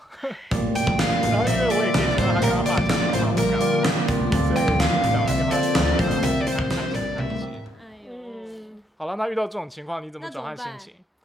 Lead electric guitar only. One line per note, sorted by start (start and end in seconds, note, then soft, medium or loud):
0.76 0.99 G5 medium
1.00 1.47 F5 medium
1.47 1.69 E5 medium
1.71 2.15 D5 medium
2.19 2.43 C5 medium
2.43 2.49 A#4 medium
2.66 3.14 D5 medium
3.14 3.20 C5 medium
3.38 3.82 A#4 medium
4.56 4.78 G5 medium
4.80 5.25 F5 medium
5.28 5.52 E5 medium
5.52 5.99 D5 medium
6.00 6.24 C5 medium
6.23 6.40 E5 medium
6.41 6.47 D5 medium
6.48 6.95 C5 medium
6.95 7.19 D5 medium
7.19 7.63 E5 medium